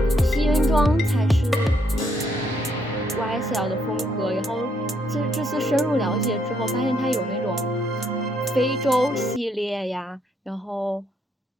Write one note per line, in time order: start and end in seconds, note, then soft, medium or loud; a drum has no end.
0.00 0.85 D#1 loud
0.00 0.17 G#3 medium
0.00 1.94 G#3 medium
0.00 0.18 C4 medium
0.00 1.94 C4 medium
0.00 0.19 G4 medium
0.00 0.59 A#4 loud
0.10 shaker medium
0.17 0.49 G#3 medium
0.17 0.51 C4 medium
0.17 0.52 G4 medium
0.17 0.53 C5 loud
0.17 kick loud
0.17 shaker medium
0.33 claves soft
0.51 1.92 G#3 medium
0.51 1.94 C4 medium
0.55 1.97 G4 medium
0.55 shaker medium
0.59 1.98 A#4 medium
0.63 shaker medium
0.77 shaker soft
0.85 1.07 G#2 loud
0.85 kick medium
0.99 claves soft
1.08 1.74 G#2 medium
1.08 shaker medium
1.30 kick loud
1.44 shaker soft
1.53 cross-stick loud
1.53 shaker medium
1.67 kick loud
1.75 1.96 G#1 medium
1.89 shaker medium
1.93 5.50 G#3 medium
1.93 5.52 C4 medium
1.93 9.36 C5 medium
1.97 9.10 A#2 medium
1.97 9.10 G#3 medium
1.97 5.54 C#4 medium
1.97 5.52 D#4 medium
1.97 5.55 D#4 medium
1.97 9.10 C5 medium
1.97 crash medium
1.97 downlifter medium
2.02 5.56 A#4 medium
2.20 open hi-hat medium
2.65 open hi-hat medium
3.10 open hi-hat medium
3.55 open hi-hat medium
3.99 open hi-hat medium
4.44 open hi-hat medium
4.89 open hi-hat medium
5.34 open hi-hat medium
5.52 9.09 G#3 medium
5.52 9.11 C4 medium
5.52 9.11 F4 medium
5.56 9.12 C#4 medium
5.56 9.13 D#4 medium
5.56 9.14 A#4 medium
5.79 open hi-hat medium
6.23 open hi-hat medium
6.68 open hi-hat medium
7.13 open hi-hat medium
7.58 open hi-hat medium
8.03 open hi-hat medium
8.47 open hi-hat medium
8.92 open hi-hat medium
9.10 9.36 G#3 medium
9.10 9.36 C4 medium
9.14 9.36 G#2 medium
9.14 9.36 C4 medium
9.14 9.36 G4 medium
9.14 9.36 A#4 medium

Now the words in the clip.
西恩装才是 YSL 的风格，然后 这这次深入了解之后，发现它有那种非洲系列呀，然后。